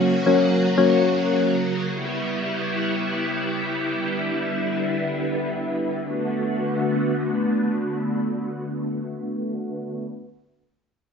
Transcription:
Already playing: string machine C#3 F#3 A#3 F#4, synth keys F#3 A#3 C#4
0.26 synth keys F#3 A#3 C#4
0.78 synth keys F#3 A#3 C#4
1.93 string machine G3 B3 E4
3.98 string machine D3 B3
6.03 string machine D3 A3 B3 F#4

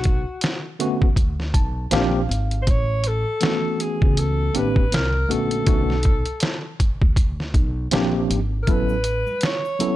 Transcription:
Already playing: upright bass B1, alto saxophone F#4
0.04 kick, closed hi-hat
0.41 snare, closed hi-hat
0.79 tine electric piano D3 A3 B3 C#4 F#4, closed hi-hat
1.02 upright bass D2, kick
1.16 kick, closed hi-hat
1.40 snare
1.54 upright bass B1, tine electric piano A5, kick, closed hi-hat
1.91 upright bass A#1, tine electric piano F3 A#3 C4 D4 G4 F5, snare, closed hi-hat
2.29 upright bass G#1, closed hi-hat
2.51 closed hi-hat
2.62 alto saxophone C5
2.67 upright bass A1, alto saxophone C#5, kick, closed hi-hat
3.04 alto saxophone A4, closed hi-hat
3.41 tine electric piano E3 A3 B3 C#4 F#4, snare, closed hi-hat
3.80 alto saxophone G#4, closed hi-hat
4.02 upright bass C#2, kick
4.17 alto saxophone A4, closed hi-hat
4.54 upright bass A1, tine electric piano D#3 A#3 C4 D4 G4, alto saxophone B4, closed hi-hat
4.76 kick
4.92 upright bass C2, alto saxophone A#4, snare, closed hi-hat
5.29 upright bass A#1, tine electric piano D3 A3 B3 C#4 F#4, alto saxophone A4, closed hi-hat
5.51 closed hi-hat
5.66 upright bass B1, tine electric piano D3 A3 B3 C#4 F#4, kick, closed hi-hat
5.90 snare
6.03 kick, closed hi-hat
6.26 closed hi-hat
6.40 snare, closed hi-hat
6.80 kick, closed hi-hat
7.01 upright bass D2, kick
7.16 kick, closed hi-hat
7.40 snare
7.54 upright bass B1, kick, closed hi-hat
7.91 upright bass A#1, tine electric piano F3 A#3 C4 D4 G4, snare, closed hi-hat
8.30 upright bass G#1, closed hi-hat
8.63 alto saxophone A#4
8.67 upright bass A1, tine electric piano F#3 B3 C#4 E4 A4, alto saxophone B4, kick, closed hi-hat, shaker
8.89 shaker
9.04 closed hi-hat, shaker
9.27 high conga, shaker
9.41 snare, closed hi-hat, shaker
9.45 alto saxophone C#5
9.65 shaker
9.79 tine electric piano F#3 B3 C#4 E4 A4, closed hi-hat, low conga, shaker

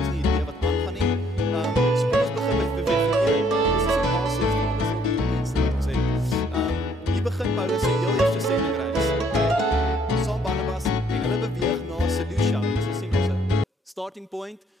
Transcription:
Already playing: upright bass C#2
0.24 upright bass D2, steel-string acoustic guitar C#3 F#3 A3 C#4 F#4
0.48 muted upright bass stroke
0.61 upright bass E2, steel-string acoustic guitar E3 B3 D4 G#4
0.99 upright bass F#2, steel-string acoustic guitar E3 B3 D4 G#4
1.37 upright bass G#2, steel-string acoustic guitar E3 B3 D4 G#4
1.62 violin C#4, steel-string acoustic guitar A4
1.75 upright bass B2, steel-string acoustic guitar E3 B3 D4 G#4 B4, violin D4
2.12 upright bass A2, steel-string acoustic guitar C#3 E3 A3 C#4 G#4 C#5, violin E4
2.36 violin C#4, steel-string acoustic guitar A4
2.50 upright bass C#2, steel-string acoustic guitar C#3 E3 A3 C#4 G#4
2.87 upright bass A1, steel-string acoustic guitar C#3 E3 A3 C#4 G#4 B4, violin E4
3.10 violin E4, steel-string acoustic guitar C#5
3.23 upright bass G#1, steel-string acoustic guitar C#3 E3 A3 C#4 A4, violin C#4
3.28 steel-string acoustic guitar G#4
3.48 steel-string acoustic guitar C#4 G#4 D5, violin A4
3.52 steel-string acoustic guitar A3
3.64 upright bass E1, steel-string acoustic guitar E3 A3 D4 E4 A4
3.87 violin E4, steel-string acoustic guitar C#5
4.01 upright bass B1, steel-string acoustic guitar E3 A3 D4 E4 A4 B4, violin D4
4.24 violin D4, steel-string acoustic guitar A4
4.41 upright bass G#1, steel-string acoustic guitar E3 A3 D4 E4 A4
4.79 upright bass A1, steel-string acoustic guitar E3 A3 D4 E4 A4
5.04 steel-string acoustic guitar D4 E4 A4
5.17 upright bass B1, steel-string acoustic guitar B2 F#3 A3 D#4 F#4
5.55 upright bass C#2, steel-string acoustic guitar B2 F#3 A3 D#4 F#4
5.93 upright bass B1, steel-string acoustic guitar B2 F#3 A3 D#4 F#4
6.31 upright bass D#2, steel-string acoustic guitar B2 F#3 A3 D#4 F#4
6.54 steel-string acoustic guitar A3 D#4 F#4
6.68 upright bass E2, steel-string acoustic guitar E3 B3 D4 G#4
7.06 upright bass F#2, steel-string acoustic guitar E3 B3 D4 G#4
7.44 upright bass G#2, steel-string acoustic guitar E3 B3 D4 G#4
7.68 violin C#4, steel-string acoustic guitar A4
7.81 upright bass B2, steel-string acoustic guitar E3 B3 D4 G#4 B4, violin D4
8.07 steel-string acoustic guitar B3 D4 G#4
8.18 upright bass A2, steel-string acoustic guitar C#3 E3 A3 C#4 G#4 C#5, violin E4
8.43 violin C#4, steel-string acoustic guitar A4
8.56 upright bass E2, steel-string acoustic guitar C#3 E3 A3 C#4 G#4
8.94 upright bass C#2, steel-string acoustic guitar C#3 E3 A3 C#4 G#4 B4, violin E4
9.19 violin E4, steel-string acoustic guitar C#5
9.32 upright bass A1, steel-string acoustic guitar C#3 E3 A3 C#4 G#4 E5, violin G#4
9.50 violin G#4, steel-string acoustic guitar F5
9.56 steel-string acoustic guitar A3 C#4 G#4 F#5, violin A4, muted upright bass stroke
9.71 upright bass D2, steel-string acoustic guitar D3 F#3 A3 C#4 F#4
10.09 upright bass B1, steel-string acoustic guitar D3 F#3 A3 C#4 F#4
10.46 upright bass C#2, steel-string acoustic guitar D3 F#3 A3 C#4 F#4
10.85 upright bass A1, steel-string acoustic guitar D3 F#3 A3 C#4 F#4
11.09 steel-string acoustic guitar A3 C#4 F#4
11.22 upright bass B1, steel-string acoustic guitar E3 B3 D4 G#4
11.59 upright bass D2, steel-string acoustic guitar E3 B3 D4 G#4
11.98 upright bass E2, steel-string acoustic guitar E3 B3 D4 G#4
12.36 upright bass G#2, steel-string acoustic guitar E3 B3 D4 G#4
12.62 steel-string acoustic guitar B3 D4 G#4
12.75 upright bass A2, steel-string acoustic guitar C#3 E3 A3 C#4 G#4
13.11 upright bass F#2, steel-string acoustic guitar C#3 E3 A3 C#4 G#4
13.49 upright bass G#2, steel-string acoustic guitar C#3 E3 A3 C#4 G#4

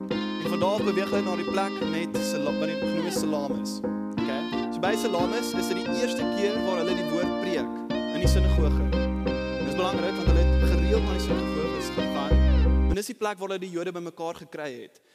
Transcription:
0.10 felt piano G#3 C4 D#4, lead electric guitar F4
0.44 felt piano G#3 C4 D#4, lead electric guitar G4
0.62 lead electric guitar G#4
0.79 felt piano G#3 C4 D#4, lead electric guitar G4
1.12 felt piano G#3 C4 D#4
1.47 felt piano G#3 C4 D#4
1.81 felt piano G#3 C4 D#4, lead electric guitar A#4
2.14 felt piano G#3 C4 D#4, lead electric guitar C5
2.48 felt piano G#3 C4 D#4
2.82 felt piano G#3 C4 D#4
3.16 felt piano G#3 C4 D#4
3.49 felt piano G#3 C4 D#4
3.84 felt piano G#3 C4 D#4
4.17 felt piano A#3 D4 F4, lead electric guitar F4
4.52 felt piano A#3 D4 F4, lead electric guitar G4
4.85 felt piano A#3 D4 F4, lead electric guitar G#4
5.20 felt piano A#3 D4 F4, lead electric guitar A#4
5.53 felt piano A#3 D4 F4
5.86 felt piano A#3 D4 F4, lead electric guitar C5
6.20 felt piano A#3 D4 F4, lead electric guitar D5
6.55 felt piano A#3 D4 F4
6.89 felt piano A#3 D4 F4
7.22 felt piano A#3 D4 F4
7.56 felt piano A#3 D4 F4
7.90 felt piano A#3 D4 F4, lead electric guitar D#5
8.23 fingered electric bass C2, steel-string acoustic guitar C3 G3 C4 D#4 G4, felt piano G3 C4 D#4, string section D#4 C5 G5
8.57 felt piano G3 C4 D#4
8.91 steel-string acoustic guitar G3 C4 D#4 G4, felt piano G3 C4 D#4, lead electric guitar C5
9.25 steel-string acoustic guitar C3 G3 C4 D#4 G4, felt piano G3 C4 D#4, lead electric guitar C5
9.60 felt piano G3 C4 D#4
9.93 felt piano G3 C4 D#4, steel-string acoustic guitar C4 D#4 G4, lead electric guitar A#4
10.27 fingered electric bass C2, steel-string acoustic guitar C3 G3 C4 D#4 G4, felt piano G3 C4 D#4, lead electric guitar C5
10.61 felt piano G3 C4 D#4
10.95 felt piano G3 C4 D#4, steel-string acoustic guitar C4 D#4, lead electric guitar G#4
11.28 steel-string acoustic guitar C3 G3 C4 D#4 G4, felt piano G3 C4 D#4, lead electric guitar G4
11.63 felt piano G3 C4 D#4
11.82 lead electric guitar F4
11.96 felt piano G3 C4 D#4, steel-string acoustic guitar C4 D#4 G4, lead electric guitar D#5
12.30 fingered electric bass C2, steel-string acoustic guitar C3 G3 C4 D#4 G4, felt piano G3 C4 D#4
12.65 felt piano G3 C4 D#4

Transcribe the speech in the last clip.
En van daar af beweeg hulle na die plek met wat genoem is Salamis. Okay? So by Salamis is dit die eerste keer waar hulle die woord preek in die sinagoge. Dit is belangrik want hulle het gereeld na die sinagoges gegaan, want dis die plek waar hulle die Jode bymekaar gekry het.